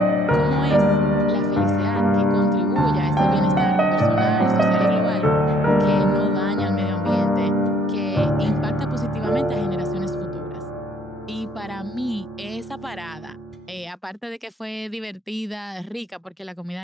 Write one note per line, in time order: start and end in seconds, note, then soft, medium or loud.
0.00 0.26 F#3 soft
0.00 0.27 C4 soft
0.00 0.27 D4 soft
0.00 0.29 D5 soft
0.29 0.71 D2 soft
0.29 0.71 A#4 medium
0.70 1.52 G3 soft
0.70 1.52 A#3 soft
0.70 1.52 D4 soft
0.70 2.77 D5 medium
1.56 1.95 G2 soft
1.96 2.74 G3 soft
1.96 2.74 A#3 soft
1.96 2.74 D4 soft
2.76 3.17 D2 soft
2.76 3.17 A5 soft
3.17 3.96 F#3 soft
3.17 3.96 C4 soft
3.17 3.96 D4 soft
3.17 3.59 G5 medium
3.57 3.79 F#5 medium
3.79 3.99 D#5 soft
3.98 4.39 A2 soft
3.98 4.19 D5 soft
4.18 4.60 F#5 medium
4.40 5.20 F#3 soft
4.40 5.20 C4 soft
4.40 5.20 D4 soft
4.59 4.81 D#5 soft
4.81 5.23 D5 soft
5.23 5.65 D2 soft
5.23 5.66 A4 soft
5.64 6.54 G3 soft
5.64 6.54 A#3 soft
5.64 6.54 D4 soft
5.64 8.16 A#4 soft
6.58 7.05 G2 soft
7.06 8.13 G3 soft
7.06 8.13 A#3 soft
7.06 8.13 D4 soft
8.15 11.40 D2 soft
8.15 11.40 A2 soft
8.15 9.27 D5 soft
9.24 12.48 F4 soft
9.24 12.50 A4 soft
9.28 12.52 D5 soft